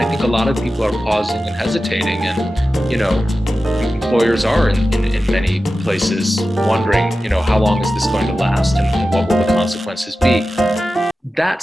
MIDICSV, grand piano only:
0, 0, Header, 1, 2, 480
1, 0, Start_track
1, 0, Tempo, 364299
1, 742, Time_signature, 4, 2, 24, 8
1, 14636, End_track
2, 0, Start_track
2, 0, Title_t, "Grand piano"
2, 0, Program_c, 0, 0
2, 22, Note_on_c, 0, 80, 91
2, 25, Note_on_c, 0, 68, 78
2, 28, Note_on_c, 0, 77, 79
2, 29, Note_on_c, 0, 74, 75
2, 166, Note_off_c, 0, 80, 0
2, 168, Note_off_c, 0, 68, 0
2, 171, Note_off_c, 0, 74, 0
2, 171, Note_off_c, 0, 77, 0
2, 733, Note_on_c, 0, 53, 63
2, 747, Note_on_c, 0, 56, 51
2, 754, Note_on_c, 0, 62, 61
2, 1228, Note_on_c, 0, 82, 76
2, 1456, Note_off_c, 0, 82, 0
2, 1464, Note_on_c, 0, 80, 95
2, 1694, Note_off_c, 0, 80, 0
2, 1701, Note_on_c, 0, 77, 95
2, 2145, Note_off_c, 0, 77, 0
2, 2186, Note_on_c, 0, 74, 74
2, 2599, Note_off_c, 0, 53, 0
2, 2606, Note_off_c, 0, 56, 0
2, 2610, Note_off_c, 0, 62, 0
2, 2627, Note_off_c, 0, 74, 0
2, 2660, Note_on_c, 0, 51, 57
2, 2664, Note_on_c, 0, 55, 50
2, 2671, Note_on_c, 0, 57, 50
2, 2671, Note_on_c, 0, 81, 91
2, 2677, Note_on_c, 0, 62, 61
2, 2896, Note_off_c, 0, 81, 0
2, 2904, Note_on_c, 0, 80, 90
2, 2977, Note_off_c, 0, 51, 0
2, 2979, Note_off_c, 0, 55, 0
2, 2982, Note_off_c, 0, 57, 0
2, 2986, Note_off_c, 0, 62, 0
2, 3132, Note_off_c, 0, 80, 0
2, 3148, Note_on_c, 0, 77, 75
2, 3588, Note_off_c, 0, 77, 0
2, 3621, Note_on_c, 0, 51, 50
2, 3623, Note_on_c, 0, 55, 49
2, 3626, Note_on_c, 0, 57, 50
2, 3630, Note_on_c, 0, 62, 59
2, 3633, Note_on_c, 0, 72, 78
2, 3833, Note_off_c, 0, 51, 0
2, 3835, Note_off_c, 0, 55, 0
2, 3836, Note_off_c, 0, 57, 0
2, 3838, Note_off_c, 0, 62, 0
2, 4070, Note_off_c, 0, 72, 0
2, 4564, Note_on_c, 0, 51, 59
2, 4573, Note_on_c, 0, 55, 49
2, 4583, Note_on_c, 0, 60, 62
2, 4805, Note_on_c, 0, 75, 84
2, 4810, Note_on_c, 0, 69, 73
2, 4813, Note_on_c, 0, 63, 68
2, 4813, Note_on_c, 0, 72, 73
2, 5041, Note_off_c, 0, 75, 0
2, 5043, Note_off_c, 0, 69, 0
2, 5045, Note_off_c, 0, 63, 0
2, 5045, Note_off_c, 0, 72, 0
2, 5051, Note_on_c, 0, 77, 71
2, 5058, Note_on_c, 0, 65, 58
2, 5284, Note_off_c, 0, 77, 0
2, 5288, Note_off_c, 0, 65, 0
2, 5291, Note_on_c, 0, 79, 90
2, 5296, Note_on_c, 0, 67, 79
2, 5296, Note_on_c, 0, 72, 75
2, 5298, Note_on_c, 0, 75, 80
2, 5479, Note_off_c, 0, 51, 0
2, 5484, Note_off_c, 0, 55, 0
2, 5489, Note_off_c, 0, 60, 0
2, 5514, Note_on_c, 0, 54, 60
2, 5524, Note_off_c, 0, 79, 0
2, 5526, Note_off_c, 0, 67, 0
2, 5526, Note_off_c, 0, 72, 0
2, 5526, Note_on_c, 0, 58, 59
2, 5527, Note_off_c, 0, 75, 0
2, 5535, Note_on_c, 0, 60, 65
2, 6433, Note_off_c, 0, 54, 0
2, 6440, Note_off_c, 0, 58, 0
2, 6444, Note_off_c, 0, 60, 0
2, 6483, Note_on_c, 0, 53, 60
2, 6487, Note_on_c, 0, 57, 54
2, 6497, Note_on_c, 0, 58, 61
2, 6806, Note_off_c, 0, 53, 0
2, 6808, Note_off_c, 0, 57, 0
2, 6813, Note_off_c, 0, 58, 0
2, 8406, Note_on_c, 0, 53, 61
2, 8414, Note_on_c, 0, 57, 53
2, 8422, Note_on_c, 0, 58, 66
2, 8650, Note_on_c, 0, 79, 95
2, 8652, Note_on_c, 0, 74, 83
2, 8654, Note_on_c, 0, 67, 80
2, 8654, Note_on_c, 0, 70, 79
2, 8728, Note_off_c, 0, 53, 0
2, 8732, Note_off_c, 0, 57, 0
2, 8736, Note_off_c, 0, 58, 0
2, 8883, Note_off_c, 0, 79, 0
2, 8885, Note_off_c, 0, 70, 0
2, 8885, Note_off_c, 0, 74, 0
2, 8886, Note_off_c, 0, 67, 0
2, 8897, Note_on_c, 0, 81, 86
2, 8903, Note_on_c, 0, 69, 70
2, 9051, Note_off_c, 0, 81, 0
2, 9070, Note_on_c, 0, 81, 70
2, 9106, Note_off_c, 0, 81, 0
2, 9129, Note_on_c, 0, 53, 52
2, 9130, Note_off_c, 0, 69, 0
2, 9131, Note_on_c, 0, 82, 111
2, 9134, Note_on_c, 0, 57, 44
2, 9134, Note_on_c, 0, 70, 78
2, 9137, Note_on_c, 0, 79, 85
2, 9138, Note_on_c, 0, 58, 53
2, 9140, Note_on_c, 0, 77, 94
2, 9276, Note_off_c, 0, 82, 0
2, 9277, Note_off_c, 0, 70, 0
2, 9280, Note_off_c, 0, 79, 0
2, 9282, Note_off_c, 0, 77, 0
2, 9346, Note_off_c, 0, 53, 0
2, 9349, Note_off_c, 0, 57, 0
2, 9351, Note_off_c, 0, 58, 0
2, 10088, Note_on_c, 0, 81, 100
2, 10324, Note_off_c, 0, 81, 0
2, 10336, Note_on_c, 0, 82, 105
2, 10558, Note_on_c, 0, 52, 56
2, 10562, Note_on_c, 0, 57, 55
2, 10568, Note_off_c, 0, 82, 0
2, 10569, Note_on_c, 0, 81, 102
2, 10570, Note_on_c, 0, 58, 49
2, 10575, Note_on_c, 0, 62, 62
2, 10761, Note_on_c, 0, 78, 54
2, 10794, Note_off_c, 0, 78, 0
2, 10805, Note_off_c, 0, 81, 0
2, 10824, Note_on_c, 0, 79, 76
2, 11053, Note_off_c, 0, 79, 0
2, 11055, Note_on_c, 0, 77, 89
2, 11288, Note_off_c, 0, 77, 0
2, 11296, Note_on_c, 0, 76, 87
2, 11529, Note_off_c, 0, 76, 0
2, 11531, Note_on_c, 0, 77, 97
2, 11767, Note_off_c, 0, 77, 0
2, 11776, Note_on_c, 0, 79, 108
2, 12010, Note_off_c, 0, 79, 0
2, 12017, Note_on_c, 0, 76, 98
2, 12197, Note_off_c, 0, 52, 0
2, 12199, Note_off_c, 0, 57, 0
2, 12203, Note_off_c, 0, 58, 0
2, 12206, Note_off_c, 0, 62, 0
2, 12251, Note_off_c, 0, 76, 0
2, 12256, Note_on_c, 0, 72, 96
2, 12256, Note_on_c, 0, 77, 101
2, 12258, Note_on_c, 0, 75, 96
2, 12411, Note_off_c, 0, 72, 0
2, 12411, Note_off_c, 0, 77, 0
2, 12412, Note_off_c, 0, 75, 0
2, 12484, Note_on_c, 0, 72, 109
2, 12490, Note_on_c, 0, 75, 90
2, 12493, Note_on_c, 0, 77, 93
2, 12644, Note_off_c, 0, 72, 0
2, 12647, Note_off_c, 0, 75, 0
2, 12649, Note_off_c, 0, 77, 0
2, 13462, Note_on_c, 0, 72, 111
2, 13462, Note_on_c, 0, 75, 96
2, 13463, Note_on_c, 0, 77, 109
2, 13616, Note_off_c, 0, 72, 0
2, 13616, Note_off_c, 0, 75, 0
2, 13617, Note_off_c, 0, 77, 0
2, 13938, Note_on_c, 0, 75, 104
2, 13941, Note_on_c, 0, 77, 106
2, 13943, Note_on_c, 0, 72, 105
2, 14095, Note_off_c, 0, 75, 0
2, 14096, Note_off_c, 0, 77, 0
2, 14098, Note_off_c, 0, 72, 0
2, 14433, Note_on_c, 0, 53, 77
2, 14434, Note_on_c, 0, 65, 78
2, 14437, Note_on_c, 0, 77, 90
2, 14636, Note_off_c, 0, 53, 0
2, 14636, Note_off_c, 0, 65, 0
2, 14636, Note_off_c, 0, 77, 0
2, 14636, End_track
0, 0, End_of_file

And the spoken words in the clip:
I think a lot of people are pausing and hesitating, and you know, employers are in, in, in many places wondering, you know, how long is this going to last, and, and what will the consequences be? That